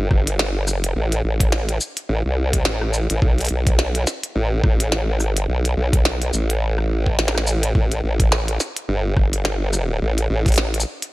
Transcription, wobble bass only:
0.11 0.70 G1 loud
0.70 0.94 F#1 loud
0.96 1.22 A1 loud
1.24 1.79 A1 loud
2.09 2.23 A1 loud
2.25 2.64 C2 medium
2.66 3.08 A1 loud
3.10 3.20 A1 loud
3.22 3.49 B1 loud
3.50 4.05 B1 medium
4.35 4.62 A1 loud
4.64 5.23 A1 loud
5.23 5.47 G#1 loud
5.48 5.75 B1 loud
5.77 6.32 B1 loud
6.33 7.16 A1 loud
7.19 7.73 A1 loud
7.75 8.01 A1 medium
8.04 8.58 A1 medium
8.88 9.15 G1 loud
9.17 10.00 G1 medium
10.02 10.28 A1 loud
10.30 10.84 A1 loud

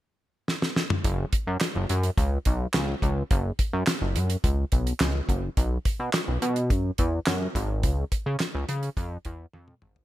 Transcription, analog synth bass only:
1.04 1.25 F#1 loud
1.47 1.57 F#2 medium
1.75 1.86 F#1 medium
1.90 2.10 F#2 medium
2.18 2.38 C#2 medium
2.46 2.67 B1 medium
2.74 2.95 C#2 medium
3.02 3.23 C#2 medium
3.31 3.52 F#1 loud
3.73 3.84 F#2 loud
4.02 4.17 F#1 medium
4.16 4.37 F#2 medium
4.44 4.65 C#2 medium
4.73 4.93 B1 medium
5.01 5.21 C#2 medium
5.29 5.50 F#1 medium
5.57 5.78 B1 loud
6.00 6.10 B2 loud
6.28 6.38 B1 medium
6.42 6.72 B2 loud
6.70 6.91 F#2 medium
6.99 7.20 E2 loud
7.27 7.48 F#2 medium
7.55 7.85 G#1 loud
7.84 8.04 C#2 loud
8.26 8.37 C#3 medium
8.55 8.65 C#2 loud
8.69 8.89 C#3 medium
8.97 9.18 F2 loud
9.25 9.46 E2 loud
9.54 9.74 F2 medium
9.82 10.03 G#1 medium

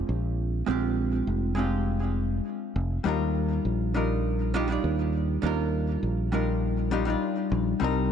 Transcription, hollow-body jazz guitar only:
0.00 0.64 G#3 medium
0.00 0.64 C4 medium
0.00 0.65 D4 medium
0.00 0.66 F4 medium
0.00 0.66 G4 medium
0.66 1.53 G#3 medium
0.66 1.54 C4 medium
0.66 1.54 D4 medium
0.66 1.55 F4 medium
0.71 1.55 G4 medium
1.55 3.01 G#3 medium
1.55 3.02 C4 medium
1.55 3.02 D4 medium
1.55 3.03 F4 medium
1.59 3.03 G4 medium
3.04 3.91 G3 medium
3.04 3.91 D4 medium
3.04 3.92 D#4 medium
3.04 3.92 F4 medium
3.08 3.93 A#4 medium
3.94 4.51 G3 medium
3.94 4.52 D4 medium
3.94 4.52 D#4 medium
3.94 4.52 F4 medium
3.94 4.52 A#4 medium
4.54 4.66 G3 medium
4.54 4.66 D4 medium
4.54 4.66 D#4 medium
4.54 4.67 F4 medium
4.54 4.67 G4 loud
4.68 5.39 G3 medium
4.68 5.40 D4 medium
4.68 5.40 D#4 medium
4.68 5.41 F4 medium
4.72 5.41 D5 medium
5.42 6.28 G3 medium
5.42 6.29 D4 medium
5.42 6.30 D#4 medium
5.42 6.30 F4 medium
5.46 6.31 A#4 medium
6.32 6.89 G3 medium
6.32 6.89 D4 medium
6.32 6.89 D#4 medium
6.32 6.90 F4 medium
6.32 6.90 A#4 medium
6.91 7.03 G3 loud
6.91 7.04 D4 medium
6.91 7.04 D#4 medium
6.91 7.04 F4 medium
6.91 7.04 G4 medium
7.05 7.77 G3 medium
7.05 7.77 D4 medium
7.05 7.78 D#4 medium
7.05 7.78 F4 medium
7.10 7.79 D5 medium
7.80 8.12 G3 medium
7.80 8.12 C4 medium
7.80 8.12 D4 medium
7.80 8.12 D#4 medium
7.84 8.12 A#4 loud

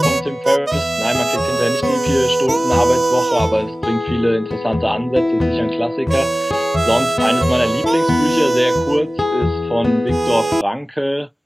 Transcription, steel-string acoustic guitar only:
0.04 0.66 E2 medium
0.04 1.82 B3 medium
0.72 1.34 E2 medium
1.15 3.83 G#4 medium
1.39 2.01 E2 medium
1.83 2.72 B3 soft
2.06 2.68 E2 medium
2.49 5.16 E4 medium
2.72 3.35 E2 medium
2.72 4.50 B3 medium
3.40 4.02 E2 medium
3.83 6.50 G#4 medium
4.07 4.69 E2 medium
4.51 5.41 B3 medium
4.73 5.36 E2 medium
5.16 7.84 E4 soft
5.40 6.03 E2 medium
5.40 7.17 B3 medium
6.07 6.70 E2 medium
6.51 8.06 G#4 medium
6.74 7.37 E2 medium
7.18 8.06 B3 medium
7.41 8.04 E2 medium
7.84 10.52 E4 soft
8.08 8.71 E2 medium
8.08 9.83 B3 medium
8.75 9.38 E2 medium
9.19 10.61 G#4 medium
9.42 10.04 E2 medium
9.85 10.61 B3 medium
10.09 10.61 E2 medium
10.52 10.61 E4 soft

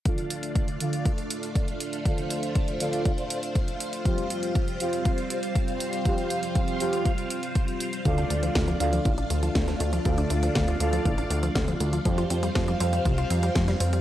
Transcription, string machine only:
0.05 4.01 A3 medium
0.05 4.01 D4 medium
0.05 12.01 F4 medium
0.05 2.03 D5 medium
0.05 12.01 F5 medium
2.06 8.02 C5 medium
4.05 8.01 G3 medium
4.05 8.01 C4 medium
8.05 12.01 A3 medium
8.05 12.01 D4 medium
8.05 12.01 D5 medium
12.06 14.00 G3 medium
12.06 14.00 C4 medium
12.06 14.00 F4 medium
12.06 14.00 C5 medium
12.06 14.00 F5 medium

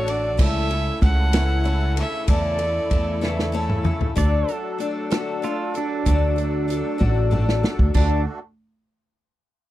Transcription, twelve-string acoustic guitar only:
0.07 0.39 D4 soft
0.07 0.39 F#4 soft
0.07 0.38 A4 medium
0.37 0.70 C#3 medium
0.37 0.70 E3 medium
0.37 0.70 A3 medium
0.37 0.70 C#4 medium
0.37 0.70 E4 medium
0.37 0.68 A4 medium
0.70 1.00 A3 soft
0.70 1.01 C#4 soft
0.70 1.02 E4 medium
0.70 1.02 A4 medium
1.01 1.33 A3 medium
1.01 1.33 C#4 medium
1.01 1.33 E4 medium
1.01 1.32 A4 medium
1.33 1.66 C#3 medium
1.33 1.66 E3 medium
1.33 1.63 A3 medium
1.33 1.64 C#4 medium
1.33 1.65 E4 medium
1.33 1.65 A4 medium
1.64 1.96 A3 medium
1.64 1.97 C#4 medium
1.64 1.96 E4 medium
1.64 1.95 A4 medium
1.96 2.28 A3 soft
1.96 2.29 C#4 medium
1.96 2.28 E4 medium
1.96 2.28 A4 medium
2.27 2.59 C#3 medium
2.27 2.60 E3 medium
2.27 2.60 A3 medium
2.27 2.58 E4 medium
2.27 2.57 A4 medium
2.58 2.89 A3 soft
2.58 2.91 E4 medium
2.58 2.90 A4 medium
2.90 3.22 A3 medium
2.90 3.21 E4 medium
2.90 3.20 A4 medium
3.21 3.55 C#3 medium
3.21 3.55 E3 medium
3.21 3.51 A3 medium
3.21 3.53 E4 medium
3.21 3.53 A4 medium
3.52 3.85 A3 medium
3.52 3.85 C#4 medium
3.52 3.83 E4 medium
3.52 3.83 A4 medium
3.84 4.14 A3 soft
3.84 4.15 C#4 medium
3.84 4.16 E4 medium
3.84 4.15 A4 medium
4.16 4.48 D3 medium
4.16 4.48 A3 medium
4.16 4.48 D4 medium
4.16 4.48 F#4 loud
4.16 4.47 A4 loud
4.48 4.79 D4 soft
4.48 4.79 F#4 medium
4.48 4.80 A4 medium
4.78 5.11 A3 medium
4.78 5.11 D4 medium
4.78 5.11 F#4 medium
4.78 5.09 A4 medium
5.11 5.44 D3 medium
5.11 5.41 A3 medium
5.11 5.42 D4 medium
5.11 5.43 F#4 medium
5.11 5.43 A4 medium
5.42 5.74 A3 medium
5.42 5.75 D4 medium
5.42 5.73 A4 medium
5.74 6.06 D4 soft
5.74 6.06 F#4 medium
5.74 6.06 A4 medium
6.05 6.37 D3 medium
6.05 6.38 A3 medium
6.05 6.38 D4 medium
6.05 6.36 F#4 medium
6.05 6.35 A4 medium
6.36 6.67 D4 soft
6.36 6.68 F#4 medium
6.36 6.68 A4 medium
6.68 6.99 A3 medium
6.68 6.99 D4 medium
6.68 6.98 F#4 medium
6.68 6.97 A4 medium
6.98 7.32 D3 medium
6.98 7.30 A3 medium
6.98 7.30 D4 medium
6.98 7.31 F#4 medium
6.98 7.31 A4 medium
7.31 7.63 A3 medium
7.31 7.63 D4 medium
7.31 7.64 F#4 medium
7.31 7.62 A4 medium
7.63 7.95 D4 medium
7.63 7.96 F#4 medium
7.63 7.95 A4 medium
7.94 8.20 D3 medium
7.94 8.21 A3 medium
7.94 8.21 D4 medium
7.94 8.21 F#4 medium
7.94 8.21 A4 loud

